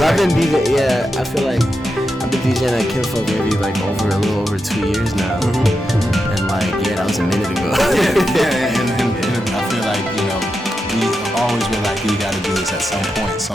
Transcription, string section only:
Already playing: A4 D5 G5
0.89 C4
1.18 B4
1.46 A5
1.52 E5
2.80 G3
4.71 D4
4.94 C5
5.09 F5
6.61 A4
7.08 D5
7.47 G5
8.51 C4
8.61 B4
8.78 E5
9.05 A5
10.42 G3
12.32 D4
12.59 C5 F5

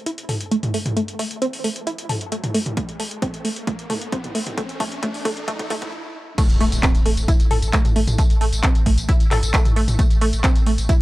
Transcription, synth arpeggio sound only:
0.06 E4
0.29 A4
0.51 A3
0.74 A3
0.97 A3
1.19 A3
1.42 C4
1.64 A3
1.87 E4
2.09 A4
2.32 A3
2.54 A3
2.77 A3
3.00 A3
3.22 C4
3.45 A3
3.67 A3
3.90 A3
4.12 C4
4.35 A3
4.58 A3
4.80 A3
5.03 A3
5.25 A3
5.48 A3
5.70 A3
6.38 A3
6.61 A3
6.83 C4
7.06 A3
7.28 E4
7.51 A4
7.73 A3
7.96 A3
8.18 A3
8.41 A3
8.64 C4
8.86 A3
9.09 E4
9.31 A4
9.54 A3
9.76 A3
9.99 A3
10.21 A3
10.44 C4
10.67 A3
10.89 E4

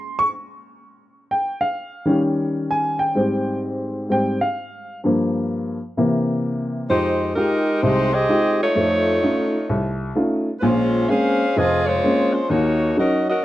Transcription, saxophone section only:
6.89 G#3 D#4 G4 C5
7.36 G#3 D#4 G4 A#4
7.83 G#3 D#4 G4 C5
8.14 C4 G4 G#4 D#5
8.63 A3 D#4 F4 C#5
10.59 G#3 C#4 F4 B4 C5
11.09 C#4 G#4 C5 F5
11.58 C4 F4 G#4 D#5
11.86 G#3 F4 C5 C#5
12.34 G#3 C#4 F4 C5
12.49 A#3 D#4 F#4 C#5
12.99 C#4 F#4 A#4 D#5
13.29 C#4 F#4 A#4 D#5

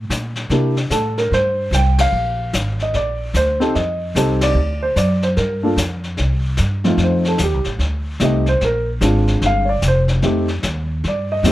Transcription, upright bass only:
0.10 A#2
0.50 C3
0.90 A2
1.31 G2
1.71 C2
2.12 A#1
2.54 G#1
2.94 A#1
3.34 D2
3.75 F2
4.15 C2
4.54 D2
4.96 F#2
5.37 G2
5.77 F2
6.19 C2
6.59 G2
6.97 F2
7.40 D#2
7.54 C2
7.66 A1
7.79 D2
8.20 C2
8.61 A#1
9.01 G#1
9.42 G1
9.82 F1
10.23 F2
10.63 D#2
11.04 G2
11.43 F2

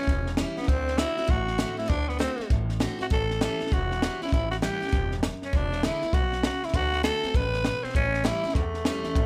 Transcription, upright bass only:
0.07 E1
0.57 muted upright bass stroke
0.68 D2
1.19 muted upright bass stroke
1.29 A1
1.79 muted upright bass stroke
1.90 D2
2.39 muted upright bass stroke
2.51 A1
3.00 muted upright bass stroke
3.10 A1
3.61 muted upright bass stroke
3.72 E1
4.22 muted upright bass stroke
4.32 A1
4.82 muted upright bass stroke
4.93 E1
5.42 muted upright bass stroke
5.53 E1
6.03 muted upright bass stroke
6.13 B1
6.63 muted upright bass stroke
6.74 D2
7.23 muted upright bass stroke
7.35 A1
7.84 muted upright bass stroke
7.95 A1
8.44 muted upright bass stroke
8.55 E2
9.04 muted upright bass stroke
9.15 A1

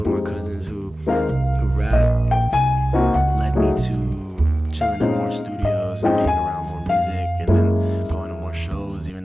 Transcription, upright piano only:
0.05 G#3 C4 D#4 G4
1.07 G#3 C4 D#4 A#4 F5
1.93 D#5
2.31 G5
2.53 G#5
2.93 A#3 C4 D#4 F#4
3.15 F#5
3.55 F#3 A3 D#4 G#4
4.81 F5
5.00 G#3 C4 C#4 D#4
5.65 D#5
6.03 G#3 C4 C#4 D#4 G5
6.27 G#5
6.89 F5
7.48 G#3 A#3 C#4 E4

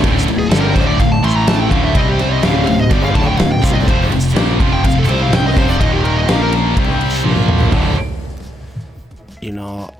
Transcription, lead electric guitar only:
0.39 G#4
0.51 A4
0.61 A#4
0.74 C5
0.86 D5
0.99 F5
1.12 A5
1.24 C6
1.35 A#5
1.48 A5
1.60 G5
1.71 F5
1.85 E5
1.97 D#5
2.09 G4
2.21 C5
2.32 D#5
2.46 F5
2.81 D#5
2.92 D5
3.04 F5
3.15 A5
3.27 G5
3.39 F5
3.52 G5
3.64 F5
3.73 D#5
3.81 D5
3.88 C5
4.73 G5
4.87 F5
4.99 A4
5.11 C5
5.22 F5
5.34 G5
5.47 D#5
5.58 C5
5.69 D5
5.80 D#5
5.92 G4
6.05 A#4
6.17 D#5
6.29 F5
6.43 A#4

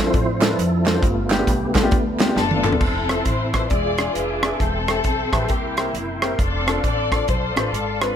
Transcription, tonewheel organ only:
Already playing: F3 C4 E4 C5
0.40 A4
0.86 A4
1.01 A3 B3 F4
1.30 G4
2.19 F4
2.34 D4
2.80 A4 E5 C6
3.71 G#4 E5 D6
4.60 A4 G5 C6
5.50 A#4
6.38 A4 D5 F5

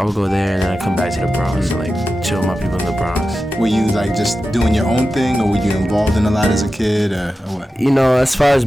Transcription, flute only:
0.26 G5
0.45 D#5
0.63 F5
0.81 G5
0.98 F5
1.17 F5
1.54 D5
1.72 D#5
1.90 F5
2.25 D5
2.62 D#5
2.80 F5
3.16 G5
3.34 D#5
3.53 F5
3.71 G5
3.89 F5
4.08 F5
4.44 D5
4.63 F5
4.81 F5
5.17 G5
5.54 F5
5.72 D#5
6.44 A#4

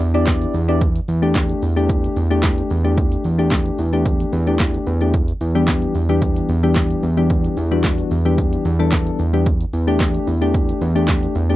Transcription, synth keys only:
0.14 B3 D4 E4 G4 D5
0.68 B3 D4 E4 G4 D5
1.22 A3 D4 G4
1.76 A3 D4 G4
2.30 A3 D4 G4
2.84 A3 D4 G4
3.38 A3 D4 G4
3.93 A3 D4 G4
4.47 A3 D4 G4
5.01 A3 D4 G4
5.55 E3 G3 B3 D4 G4
6.09 E3 G3 B3 D4 G4
6.63 E3 G3 B3 D4 G4
7.17 E3 G3 B3 D4 G4
7.71 E3 G3 B3 D4 F#4
8.25 E3 G3 B3 D4 G4
8.79 E3 G3 B3 D4 A4
9.33 E3 G3 B3 D4 G4
9.87 A3 D4 G4
10.42 A3 D4 G4
10.95 A3 D4 G4
11.50 A3 D4 G4

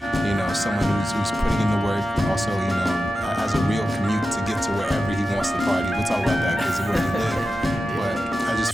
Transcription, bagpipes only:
Already playing: A#2 A#3 D4
0.38 D4 F4
0.49 C4
0.73 C4 D4
0.83 A#3
2.20 D5
2.71 F5
2.89 D5
3.15 F5
3.23 D#5
3.47 D#5 F5
3.58 D5
4.04 F5
4.08 C5
4.25 A#4
4.47 D5
4.51 C5
4.58 A#4
4.80 F5
4.84 D#5
4.91 D5
5.39 D#5 F5
5.60 F5
5.92 G#5
6.24 G5 A#5
6.57 F5 A#5
6.83 G5
6.87 D#5
6.96 D5
7.27 F5
7.31 C5
7.38 D5
7.46 C5
7.65 D5
8.16 F5
8.32 D5
8.68 D#5

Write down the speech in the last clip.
you know, someone who's who's putting in the work, also, you know, has a real commute to get to wherever he wants to party. We'll talk about that because of where you live. Yeah. But I just